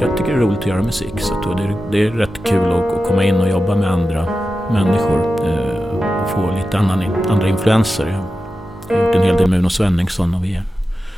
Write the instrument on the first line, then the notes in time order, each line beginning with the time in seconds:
grand piano
Already playing: G#1 D#4 G#4
0.00 F#3 B4 A#5
1.13 G#1 D#4
1.18 G#4 B4
1.23 G#3 A#5
2.44 A#3
3.06 B3
4.27 G#3
4.75 G#1 F#4
4.80 G#4 C#5
4.85 A#3 G#5
5.92 G#1 F#4
5.96 G#4 C#5
6.01 G#3 G#5
7.04 G#1 F#4
7.10 G#4 C#5
7.14 F#3 G#5
8.90 A#3
9.40 C#2 F4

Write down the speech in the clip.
Jag tycker det är roligt att göra musik. Så det, är, det är rätt kul att, att komma in och jobba med andra människor. Eh, och få lite annan, andra influenser. Jag har gjort en hel del med Uno Svenningsson och vi är,